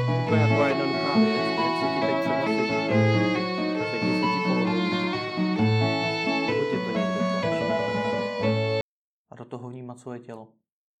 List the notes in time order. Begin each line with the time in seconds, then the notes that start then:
Already playing: B2 B4 G#5
0.07 E3 D4
0.28 A2 A4 A5
0.50 E3 C#4
0.71 E3 F#4
0.93 E3 C#4
1.15 A3
1.37 E3 C#4
1.57 E3 B5
1.81 E3 C#4
2.02 E4 C#5
2.25 E3 C#4
2.46 A3 A4
2.69 E3 C#4
2.90 A2 G#4 C5
3.14 F#3 D#4
3.35 F#3 F#4
3.57 F#3 D#4
3.78 D#3 A4
4.01 F#3 D#4
4.22 F#3 B5
4.45 F#3 D#4
4.67 F4 A5
4.91 F#3 D#4
5.13 D#3 F#4
5.37 F#3 D#4
5.58 A2 A4 F#5
5.81 E3 C#4
6.04 E3
6.26 E3 C#4
6.48 D3 B4
6.72 F#3 B3
6.94 F#3 C#5 E5
7.19 F#3 B3
7.43 E3 B4 D5
7.52 E5
7.61 D5
7.68 G#3 B3 E5
7.79 D5
7.88 E5
7.94 G#3 D5
8.04 E5
8.13 D5
8.18 G#3 B3
8.39 A2 A3 C#4 A4
8.43 C#5